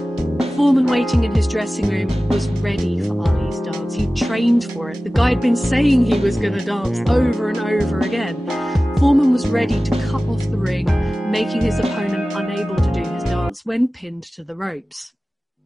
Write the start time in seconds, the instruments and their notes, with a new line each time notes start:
Already playing: tine electric piano F3 C#4 D#4 G#4
0.17 fretless electric bass D#2, closed hi-hat
0.40 snare, closed hi-hat
0.67 closed hi-hat
0.86 tine electric piano F3 C4 D#4 G#4, closed hi-hat
1.13 kick, closed hi-hat
1.35 kick, closed hi-hat
1.61 closed hi-hat
1.83 fretless electric bass G#2, closed hi-hat
2.08 fretless electric bass G#1, snare, closed hi-hat
2.30 snare, closed hi-hat
2.56 closed hi-hat
2.78 fretless electric bass F2, closed hi-hat
3.04 fretless electric bass G#2, closed hi-hat
3.24 fretless electric bass F1, tine electric piano F3 G#3 D#4 G4, kick, closed hi-hat
3.51 closed hi-hat
3.73 closed hi-hat
3.99 fretless electric bass F1, closed hi-hat
4.21 snare, closed hi-hat
4.48 closed hi-hat
4.69 closed hi-hat
4.94 closed hi-hat
5.15 fretless electric bass A#1, tine electric piano F3 A#3 C#4 G#4, kick, closed hi-hat
5.42 closed hi-hat
5.63 fretless electric bass A#1, closed hi-hat
5.90 closed hi-hat
6.11 snare, closed hi-hat
6.37 fretless electric bass G#2, closed hi-hat
6.59 closed hi-hat
6.85 fretless electric bass A#2, closed hi-hat
7.05 fretless electric bass D#2, tine electric piano F3 C#4 D#4 G#4, kick, closed hi-hat
7.33 closed hi-hat
7.54 closed hi-hat
7.80 fretless electric bass D#2, closed hi-hat
8.01 snare, closed hi-hat
8.27 closed hi-hat
8.48 tine electric piano F3 C4 D#4 G#4, closed hi-hat
8.75 kick, closed hi-hat
8.97 kick, closed hi-hat
9.23 closed hi-hat
9.44 fretless electric bass G#2, closed hi-hat
9.70 fretless electric bass G#1, snare, closed hi-hat
9.92 snare, closed hi-hat
10.18 closed hi-hat
10.40 closed hi-hat
10.66 fretless electric bass C2, closed hi-hat
10.86 fretless electric bass F1, tine electric piano F3 G#3 D#4 G5, ambient pad G#3 F5 G5 D#6, alto saxophone G#4, kick, closed hi-hat
11.13 closed hi-hat
11.35 alto saxophone D#4, closed hi-hat
11.61 fretless electric bass F1, closed hi-hat
11.82 snare, closed hi-hat
12.08 closed hi-hat
12.30 closed hi-hat
12.57 closed hi-hat
12.77 fretless electric bass A#1, tine electric piano F3 A#3 C#4 G#4, alto saxophone F4, ambient pad F5 A#5 C#6, kick, closed hi-hat
13.04 closed hi-hat
13.25 fretless electric bass A#1, closed hi-hat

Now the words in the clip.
Foreman waiting in his dressing room was ready for Ali's dance. He trained for it. The guy had been saying he was going to dance over and over again. Foreman was ready to cut off the ring, making his opponent unable to do his dance when pinned to the ropes.